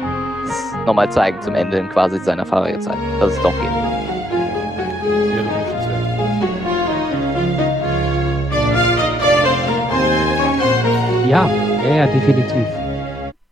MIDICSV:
0, 0, Header, 1, 9, 480
1, 0, Start_track
1, 0, Key_signature, -5, "major"
1, 0, Tempo, 476948
1, 20, Time_signature, 6, 3, 24, 8
1, 3861, Tempo, 466926
1, 11541, Tempo, 479616
1, 13558, End_track
2, 0, Start_track
2, 0, Title_t, "Celesta"
2, 0, Program_c, 0, 8
2, 27, Note_on_c, 0, 80, 70
2, 464, Note_off_c, 0, 80, 0
2, 507, Note_on_c, 0, 82, 65
2, 723, Note_off_c, 0, 82, 0
2, 740, Note_on_c, 0, 80, 59
2, 960, Note_off_c, 0, 80, 0
2, 978, Note_on_c, 0, 77, 51
2, 1199, Note_off_c, 0, 77, 0
2, 1226, Note_on_c, 0, 78, 51
2, 1445, Note_off_c, 0, 78, 0
2, 1459, Note_on_c, 0, 75, 47
2, 2629, Note_off_c, 0, 75, 0
2, 2671, Note_on_c, 0, 80, 48
2, 2893, Note_off_c, 0, 80, 0
2, 2913, Note_on_c, 0, 82, 72
2, 3354, Note_off_c, 0, 82, 0
2, 3397, Note_on_c, 0, 84, 71
2, 3613, Note_off_c, 0, 84, 0
2, 3623, Note_on_c, 0, 82, 73
2, 3844, Note_off_c, 0, 82, 0
2, 3863, Note_on_c, 0, 80, 68
2, 4086, Note_off_c, 0, 80, 0
2, 4124, Note_on_c, 0, 78, 65
2, 4338, Note_off_c, 0, 78, 0
2, 4362, Note_on_c, 0, 77, 71
2, 4579, Note_off_c, 0, 77, 0
2, 4603, Note_on_c, 0, 80, 68
2, 4820, Note_off_c, 0, 80, 0
2, 4838, Note_on_c, 0, 78, 67
2, 5058, Note_off_c, 0, 78, 0
2, 5074, Note_on_c, 0, 80, 67
2, 5521, Note_off_c, 0, 80, 0
2, 5561, Note_on_c, 0, 75, 67
2, 5782, Note_off_c, 0, 75, 0
2, 6279, Note_on_c, 0, 80, 74
2, 6502, Note_off_c, 0, 80, 0
2, 6521, Note_on_c, 0, 78, 75
2, 6743, Note_off_c, 0, 78, 0
2, 6758, Note_on_c, 0, 77, 73
2, 6980, Note_off_c, 0, 77, 0
2, 6993, Note_on_c, 0, 75, 73
2, 7217, Note_off_c, 0, 75, 0
2, 7239, Note_on_c, 0, 73, 77
2, 7460, Note_off_c, 0, 73, 0
2, 7473, Note_on_c, 0, 77, 75
2, 7696, Note_off_c, 0, 77, 0
2, 7718, Note_on_c, 0, 75, 78
2, 7939, Note_off_c, 0, 75, 0
2, 7946, Note_on_c, 0, 77, 76
2, 8395, Note_off_c, 0, 77, 0
2, 8673, Note_on_c, 0, 86, 92
2, 8895, Note_off_c, 0, 86, 0
2, 8912, Note_on_c, 0, 89, 93
2, 9134, Note_off_c, 0, 89, 0
2, 9160, Note_on_c, 0, 87, 94
2, 9377, Note_off_c, 0, 87, 0
2, 9392, Note_on_c, 0, 86, 97
2, 9612, Note_off_c, 0, 86, 0
2, 9635, Note_on_c, 0, 84, 83
2, 9851, Note_off_c, 0, 84, 0
2, 9870, Note_on_c, 0, 82, 84
2, 10088, Note_off_c, 0, 82, 0
2, 10120, Note_on_c, 0, 84, 87
2, 10559, Note_off_c, 0, 84, 0
2, 10601, Note_on_c, 0, 85, 84
2, 10816, Note_off_c, 0, 85, 0
2, 10833, Note_on_c, 0, 84, 89
2, 11051, Note_off_c, 0, 84, 0
2, 11071, Note_on_c, 0, 82, 85
2, 11289, Note_off_c, 0, 82, 0
2, 11315, Note_on_c, 0, 78, 78
2, 11532, Note_off_c, 0, 78, 0
2, 11559, Note_on_c, 0, 80, 81
2, 11989, Note_off_c, 0, 80, 0
2, 12028, Note_on_c, 0, 82, 74
2, 12241, Note_off_c, 0, 82, 0
2, 12263, Note_on_c, 0, 80, 69
2, 12701, Note_off_c, 0, 80, 0
2, 12733, Note_on_c, 0, 75, 59
2, 12956, Note_off_c, 0, 75, 0
2, 12988, Note_on_c, 0, 73, 55
2, 13558, Note_off_c, 0, 73, 0
2, 13558, End_track
3, 0, Start_track
3, 0, Title_t, "Violin section"
3, 0, Program_c, 1, 48
3, 486, Note_on_c, 1, 80, 58
3, 667, Note_off_c, 1, 80, 0
3, 1195, Note_on_c, 1, 82, 52
3, 1383, Note_off_c, 1, 82, 0
3, 1922, Note_on_c, 1, 80, 44
3, 2110, Note_off_c, 1, 80, 0
3, 2651, Note_on_c, 1, 80, 52
3, 2655, Note_off_c, 1, 80, 0
3, 2655, Note_on_c, 1, 80, 46
3, 2840, Note_off_c, 1, 80, 0
3, 2901, Note_on_c, 1, 82, 74
3, 3372, Note_off_c, 1, 82, 0
3, 3384, Note_on_c, 1, 84, 72
3, 3618, Note_off_c, 1, 84, 0
3, 3619, Note_on_c, 1, 82, 73
3, 3700, Note_off_c, 1, 82, 0
3, 3858, Note_on_c, 1, 80, 70
3, 4095, Note_off_c, 1, 80, 0
3, 4100, Note_on_c, 1, 78, 69
3, 4343, Note_off_c, 1, 78, 0
3, 4350, Note_on_c, 1, 77, 77
3, 4585, Note_off_c, 1, 77, 0
3, 4590, Note_on_c, 1, 80, 63
3, 4672, Note_off_c, 1, 80, 0
3, 4836, Note_on_c, 1, 78, 60
3, 4918, Note_off_c, 1, 78, 0
3, 5079, Note_on_c, 1, 80, 73
3, 5548, Note_off_c, 1, 80, 0
3, 5553, Note_on_c, 1, 75, 66
3, 5794, Note_on_c, 1, 77, 66
3, 5795, Note_off_c, 1, 75, 0
3, 6267, Note_off_c, 1, 77, 0
3, 6276, Note_on_c, 1, 80, 69
3, 6512, Note_off_c, 1, 80, 0
3, 6516, Note_on_c, 1, 78, 73
3, 6757, Note_off_c, 1, 78, 0
3, 6763, Note_on_c, 1, 77, 72
3, 6995, Note_off_c, 1, 77, 0
3, 7000, Note_on_c, 1, 75, 74
3, 7233, Note_off_c, 1, 75, 0
3, 7239, Note_on_c, 1, 73, 81
3, 7477, Note_off_c, 1, 73, 0
3, 7480, Note_on_c, 1, 77, 77
3, 7709, Note_on_c, 1, 75, 69
3, 7716, Note_off_c, 1, 77, 0
3, 7792, Note_off_c, 1, 75, 0
3, 7945, Note_on_c, 1, 77, 76
3, 8419, Note_off_c, 1, 77, 0
3, 8671, Note_on_c, 1, 86, 89
3, 8753, Note_off_c, 1, 86, 0
3, 8915, Note_on_c, 1, 89, 85
3, 8997, Note_off_c, 1, 89, 0
3, 9150, Note_on_c, 1, 87, 90
3, 9232, Note_off_c, 1, 87, 0
3, 9391, Note_on_c, 1, 86, 94
3, 9473, Note_off_c, 1, 86, 0
3, 9628, Note_on_c, 1, 84, 91
3, 9859, Note_off_c, 1, 84, 0
3, 9859, Note_on_c, 1, 82, 90
3, 9941, Note_off_c, 1, 82, 0
3, 10090, Note_on_c, 1, 84, 92
3, 10567, Note_off_c, 1, 84, 0
3, 10580, Note_on_c, 1, 85, 87
3, 10817, Note_off_c, 1, 85, 0
3, 10823, Note_on_c, 1, 84, 92
3, 11062, Note_off_c, 1, 84, 0
3, 11066, Note_on_c, 1, 82, 87
3, 11298, Note_off_c, 1, 82, 0
3, 11306, Note_on_c, 1, 78, 82
3, 11537, Note_on_c, 1, 80, 90
3, 11544, Note_off_c, 1, 78, 0
3, 12001, Note_off_c, 1, 80, 0
3, 12014, Note_on_c, 1, 82, 68
3, 12094, Note_off_c, 1, 82, 0
3, 12244, Note_on_c, 1, 80, 72
3, 12715, Note_off_c, 1, 80, 0
3, 12718, Note_on_c, 1, 75, 65
3, 12963, Note_on_c, 1, 73, 62
3, 12966, Note_off_c, 1, 75, 0
3, 13558, Note_off_c, 1, 73, 0
3, 13558, End_track
4, 0, Start_track
4, 0, Title_t, "Violin section"
4, 0, Program_c, 2, 48
4, 486, Note_on_c, 2, 73, 57
4, 489, Note_on_c, 2, 61, 53
4, 667, Note_off_c, 2, 73, 0
4, 669, Note_off_c, 2, 61, 0
4, 1213, Note_on_c, 2, 61, 49
4, 1213, Note_on_c, 2, 73, 50
4, 1393, Note_off_c, 2, 61, 0
4, 1393, Note_off_c, 2, 73, 0
4, 1932, Note_on_c, 2, 61, 45
4, 1932, Note_on_c, 2, 73, 46
4, 2116, Note_off_c, 2, 61, 0
4, 2116, Note_off_c, 2, 73, 0
4, 2669, Note_on_c, 2, 63, 45
4, 2672, Note_on_c, 2, 72, 42
4, 2848, Note_off_c, 2, 63, 0
4, 2849, Note_off_c, 2, 72, 0
4, 2908, Note_on_c, 2, 73, 65
4, 3583, Note_off_c, 2, 73, 0
4, 3634, Note_on_c, 2, 77, 76
4, 4349, Note_off_c, 2, 77, 0
4, 4350, Note_on_c, 2, 80, 75
4, 5769, Note_off_c, 2, 80, 0
4, 5800, Note_on_c, 2, 77, 75
4, 6506, Note_off_c, 2, 77, 0
4, 6529, Note_on_c, 2, 73, 71
4, 7227, Note_off_c, 2, 73, 0
4, 7239, Note_on_c, 2, 77, 76
4, 7940, Note_off_c, 2, 77, 0
4, 7964, Note_on_c, 2, 73, 81
4, 8664, Note_off_c, 2, 73, 0
4, 8683, Note_on_c, 2, 74, 85
4, 9380, Note_off_c, 2, 74, 0
4, 9402, Note_on_c, 2, 77, 92
4, 10094, Note_off_c, 2, 77, 0
4, 10105, Note_on_c, 2, 80, 105
4, 10810, Note_off_c, 2, 80, 0
4, 10832, Note_on_c, 2, 78, 83
4, 11545, Note_off_c, 2, 78, 0
4, 11547, Note_on_c, 2, 77, 84
4, 12238, Note_off_c, 2, 77, 0
4, 12254, Note_on_c, 2, 75, 74
4, 12959, Note_off_c, 2, 75, 0
4, 12979, Note_on_c, 2, 77, 54
4, 13558, Note_off_c, 2, 77, 0
4, 13558, End_track
5, 0, Start_track
5, 0, Title_t, "Oboe"
5, 0, Program_c, 3, 68
5, 27, Note_on_c, 3, 68, 85
5, 488, Note_off_c, 3, 68, 0
5, 500, Note_on_c, 3, 70, 77
5, 606, Note_off_c, 3, 70, 0
5, 726, Note_on_c, 3, 68, 75
5, 835, Note_off_c, 3, 68, 0
5, 978, Note_on_c, 3, 65, 63
5, 1214, Note_on_c, 3, 66, 60
5, 1229, Note_off_c, 3, 65, 0
5, 1387, Note_on_c, 3, 65, 42
5, 1402, Note_off_c, 3, 66, 0
5, 1459, Note_on_c, 3, 63, 59
5, 1474, Note_off_c, 3, 65, 0
5, 2669, Note_off_c, 3, 63, 0
5, 13558, End_track
6, 0, Start_track
6, 0, Title_t, "Viola section"
6, 0, Program_c, 4, 48
6, 0, Note_on_c, 4, 60, 84
6, 702, Note_off_c, 4, 60, 0
6, 735, Note_on_c, 4, 58, 59
6, 1452, Note_on_c, 4, 56, 44
6, 1456, Note_off_c, 4, 58, 0
6, 2118, Note_off_c, 4, 56, 0
6, 2174, Note_on_c, 4, 60, 59
6, 2403, Note_off_c, 4, 60, 0
6, 2424, Note_on_c, 4, 58, 53
6, 2665, Note_on_c, 4, 56, 42
6, 2666, Note_on_c, 4, 68, 64
6, 2667, Note_off_c, 4, 58, 0
6, 2890, Note_off_c, 4, 68, 0
6, 2902, Note_off_c, 4, 56, 0
6, 2909, Note_on_c, 4, 70, 79
6, 3376, Note_off_c, 4, 70, 0
6, 3382, Note_on_c, 4, 72, 84
6, 3613, Note_on_c, 4, 70, 87
6, 3622, Note_off_c, 4, 72, 0
6, 3855, Note_off_c, 4, 70, 0
6, 3855, Note_on_c, 4, 68, 78
6, 3938, Note_off_c, 4, 68, 0
6, 4106, Note_on_c, 4, 66, 73
6, 4188, Note_off_c, 4, 66, 0
6, 4342, Note_on_c, 4, 65, 80
6, 4425, Note_off_c, 4, 65, 0
6, 4590, Note_on_c, 4, 68, 81
6, 4672, Note_off_c, 4, 68, 0
6, 4826, Note_on_c, 4, 66, 80
6, 4908, Note_off_c, 4, 66, 0
6, 5070, Note_on_c, 4, 68, 89
6, 5543, Note_off_c, 4, 68, 0
6, 5554, Note_on_c, 4, 63, 77
6, 5720, Note_off_c, 4, 63, 0
6, 5731, Note_on_c, 4, 66, 55
6, 5789, Note_on_c, 4, 65, 68
6, 5799, Note_off_c, 4, 66, 0
6, 6268, Note_on_c, 4, 68, 83
6, 6274, Note_off_c, 4, 65, 0
6, 6350, Note_off_c, 4, 68, 0
6, 6508, Note_on_c, 4, 66, 90
6, 6591, Note_off_c, 4, 66, 0
6, 6746, Note_on_c, 4, 65, 91
6, 6986, Note_off_c, 4, 65, 0
6, 6990, Note_on_c, 4, 63, 84
6, 7232, Note_off_c, 4, 63, 0
6, 7242, Note_on_c, 4, 61, 88
6, 7472, Note_on_c, 4, 65, 84
6, 7478, Note_off_c, 4, 61, 0
6, 7554, Note_off_c, 4, 65, 0
6, 7712, Note_on_c, 4, 63, 95
6, 7794, Note_off_c, 4, 63, 0
6, 7954, Note_on_c, 4, 65, 84
6, 8424, Note_off_c, 4, 65, 0
6, 8668, Note_on_c, 4, 74, 101
6, 8892, Note_off_c, 4, 74, 0
6, 8905, Note_on_c, 4, 77, 109
6, 9142, Note_off_c, 4, 77, 0
6, 9147, Note_on_c, 4, 75, 104
6, 9229, Note_off_c, 4, 75, 0
6, 9383, Note_on_c, 4, 74, 121
6, 9619, Note_off_c, 4, 74, 0
6, 9623, Note_on_c, 4, 72, 108
6, 9706, Note_off_c, 4, 72, 0
6, 9855, Note_on_c, 4, 70, 96
6, 9937, Note_off_c, 4, 70, 0
6, 10101, Note_on_c, 4, 72, 100
6, 10572, Note_off_c, 4, 72, 0
6, 10581, Note_on_c, 4, 73, 100
6, 10663, Note_off_c, 4, 73, 0
6, 10820, Note_on_c, 4, 72, 106
6, 11056, Note_off_c, 4, 72, 0
6, 11070, Note_on_c, 4, 70, 104
6, 11152, Note_off_c, 4, 70, 0
6, 11310, Note_on_c, 4, 66, 94
6, 11541, Note_off_c, 4, 66, 0
6, 11550, Note_on_c, 4, 68, 93
6, 12008, Note_off_c, 4, 68, 0
6, 12024, Note_on_c, 4, 70, 88
6, 12250, Note_off_c, 4, 70, 0
6, 12252, Note_on_c, 4, 68, 79
6, 12719, Note_off_c, 4, 68, 0
6, 12735, Note_on_c, 4, 63, 70
6, 12815, Note_off_c, 4, 63, 0
6, 12972, Note_on_c, 4, 61, 61
6, 13558, Note_off_c, 4, 61, 0
6, 13558, End_track
7, 0, Start_track
7, 0, Title_t, "Cello section"
7, 0, Program_c, 5, 48
7, 29, Note_on_c, 5, 41, 76
7, 589, Note_off_c, 5, 41, 0
7, 736, Note_on_c, 5, 42, 60
7, 1308, Note_off_c, 5, 42, 0
7, 1450, Note_on_c, 5, 44, 61
7, 2030, Note_off_c, 5, 44, 0
7, 2185, Note_on_c, 5, 44, 55
7, 2635, Note_off_c, 5, 44, 0
7, 2667, Note_on_c, 5, 56, 54
7, 2890, Note_off_c, 5, 56, 0
7, 2914, Note_on_c, 5, 58, 75
7, 3379, Note_off_c, 5, 58, 0
7, 3399, Note_on_c, 5, 60, 70
7, 3625, Note_off_c, 5, 60, 0
7, 3643, Note_on_c, 5, 58, 74
7, 3870, Note_off_c, 5, 58, 0
7, 3872, Note_on_c, 5, 56, 72
7, 4108, Note_off_c, 5, 56, 0
7, 4120, Note_on_c, 5, 54, 65
7, 4202, Note_off_c, 5, 54, 0
7, 4359, Note_on_c, 5, 53, 76
7, 4589, Note_off_c, 5, 53, 0
7, 4597, Note_on_c, 5, 56, 70
7, 4680, Note_off_c, 5, 56, 0
7, 4839, Note_on_c, 5, 54, 65
7, 5071, Note_off_c, 5, 54, 0
7, 5075, Note_on_c, 5, 56, 72
7, 5546, Note_off_c, 5, 56, 0
7, 5562, Note_on_c, 5, 51, 67
7, 5644, Note_off_c, 5, 51, 0
7, 5805, Note_on_c, 5, 53, 67
7, 6272, Note_off_c, 5, 53, 0
7, 6290, Note_on_c, 5, 56, 71
7, 6519, Note_off_c, 5, 56, 0
7, 6533, Note_on_c, 5, 54, 80
7, 6765, Note_off_c, 5, 54, 0
7, 6766, Note_on_c, 5, 53, 71
7, 6849, Note_off_c, 5, 53, 0
7, 7002, Note_on_c, 5, 51, 67
7, 7085, Note_off_c, 5, 51, 0
7, 7241, Note_on_c, 5, 49, 89
7, 7323, Note_off_c, 5, 49, 0
7, 7480, Note_on_c, 5, 53, 78
7, 7712, Note_off_c, 5, 53, 0
7, 7717, Note_on_c, 5, 51, 70
7, 7799, Note_off_c, 5, 51, 0
7, 7958, Note_on_c, 5, 53, 74
7, 8426, Note_off_c, 5, 53, 0
7, 8675, Note_on_c, 5, 62, 99
7, 8896, Note_off_c, 5, 62, 0
7, 8914, Note_on_c, 5, 65, 91
7, 9152, Note_off_c, 5, 65, 0
7, 9160, Note_on_c, 5, 63, 81
7, 9394, Note_off_c, 5, 63, 0
7, 9404, Note_on_c, 5, 62, 99
7, 9630, Note_off_c, 5, 62, 0
7, 9638, Note_on_c, 5, 60, 91
7, 9869, Note_off_c, 5, 60, 0
7, 9874, Note_on_c, 5, 58, 85
7, 9956, Note_off_c, 5, 58, 0
7, 10120, Note_on_c, 5, 60, 101
7, 10582, Note_off_c, 5, 60, 0
7, 10596, Note_on_c, 5, 61, 82
7, 10825, Note_off_c, 5, 61, 0
7, 10837, Note_on_c, 5, 60, 90
7, 10919, Note_off_c, 5, 60, 0
7, 11066, Note_on_c, 5, 58, 77
7, 11148, Note_off_c, 5, 58, 0
7, 11314, Note_on_c, 5, 54, 76
7, 11397, Note_off_c, 5, 54, 0
7, 11549, Note_on_c, 5, 56, 82
7, 12007, Note_off_c, 5, 56, 0
7, 12019, Note_on_c, 5, 58, 64
7, 12099, Note_off_c, 5, 58, 0
7, 12255, Note_on_c, 5, 56, 71
7, 12721, Note_off_c, 5, 56, 0
7, 12735, Note_on_c, 5, 51, 61
7, 12969, Note_off_c, 5, 51, 0
7, 12979, Note_on_c, 5, 49, 61
7, 13558, Note_off_c, 5, 49, 0
7, 13558, End_track
8, 0, Start_track
8, 0, Title_t, "Double bass section"
8, 0, Program_c, 6, 48
8, 13, Note_on_c, 6, 29, 72
8, 581, Note_off_c, 6, 29, 0
8, 727, Note_on_c, 6, 30, 62
8, 1303, Note_off_c, 6, 30, 0
8, 1451, Note_on_c, 6, 32, 61
8, 2031, Note_off_c, 6, 32, 0
8, 2178, Note_on_c, 6, 32, 51
8, 2758, Note_off_c, 6, 32, 0
8, 2906, Note_on_c, 6, 37, 69
8, 3503, Note_off_c, 6, 37, 0
8, 3626, Note_on_c, 6, 32, 65
8, 4224, Note_off_c, 6, 32, 0
8, 4351, Note_on_c, 6, 41, 69
8, 4953, Note_off_c, 6, 41, 0
8, 5080, Note_on_c, 6, 41, 65
8, 5679, Note_off_c, 6, 41, 0
8, 5801, Note_on_c, 6, 34, 77
8, 6400, Note_off_c, 6, 34, 0
8, 6518, Note_on_c, 6, 29, 68
8, 7117, Note_off_c, 6, 29, 0
8, 7234, Note_on_c, 6, 37, 77
8, 7832, Note_off_c, 6, 37, 0
8, 7950, Note_on_c, 6, 37, 77
8, 8551, Note_off_c, 6, 37, 0
8, 8675, Note_on_c, 6, 34, 84
8, 9270, Note_off_c, 6, 34, 0
8, 9397, Note_on_c, 6, 29, 81
8, 9986, Note_off_c, 6, 29, 0
8, 10105, Note_on_c, 6, 39, 94
8, 10704, Note_off_c, 6, 39, 0
8, 10824, Note_on_c, 6, 34, 78
8, 11421, Note_off_c, 6, 34, 0
8, 11546, Note_on_c, 6, 32, 78
8, 12133, Note_off_c, 6, 32, 0
8, 12256, Note_on_c, 6, 32, 64
8, 12852, Note_off_c, 6, 32, 0
8, 12974, Note_on_c, 6, 37, 59
8, 13558, Note_off_c, 6, 37, 0
8, 13558, End_track
9, 0, Start_track
9, 0, Title_t, "Tuba"
9, 0, Program_c, 7, 58
9, 2906, Note_on_c, 7, 37, 69
9, 3503, Note_off_c, 7, 37, 0
9, 3626, Note_on_c, 7, 32, 67
9, 4224, Note_off_c, 7, 32, 0
9, 4349, Note_on_c, 7, 29, 67
9, 4952, Note_off_c, 7, 29, 0
9, 5075, Note_on_c, 7, 29, 68
9, 5676, Note_off_c, 7, 29, 0
9, 5801, Note_on_c, 7, 34, 70
9, 6400, Note_off_c, 7, 34, 0
9, 6524, Note_on_c, 7, 29, 70
9, 7119, Note_off_c, 7, 29, 0
9, 7242, Note_on_c, 7, 37, 77
9, 7836, Note_off_c, 7, 37, 0
9, 7959, Note_on_c, 7, 37, 80
9, 8556, Note_off_c, 7, 37, 0
9, 8675, Note_on_c, 7, 34, 84
9, 9271, Note_off_c, 7, 34, 0
9, 9392, Note_on_c, 7, 29, 81
9, 9984, Note_off_c, 7, 29, 0
9, 10107, Note_on_c, 7, 39, 90
9, 10705, Note_off_c, 7, 39, 0
9, 10829, Note_on_c, 7, 34, 76
9, 11424, Note_off_c, 7, 34, 0
9, 11549, Note_on_c, 7, 32, 74
9, 12134, Note_off_c, 7, 32, 0
9, 12254, Note_on_c, 7, 32, 70
9, 12851, Note_off_c, 7, 32, 0
9, 12973, Note_on_c, 7, 37, 58
9, 13558, Note_off_c, 7, 37, 0
9, 13558, End_track
0, 0, End_of_file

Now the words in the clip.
das nochmal zeigen zum Ende in quasi seiner Ferrari-Zeit, dass es doch geht. Wäre wünschenswert, wenn er das hinbekommt, Ole? Ah, wolltest du nicht sagen? Okay. Ja, ja, ja, definitiv.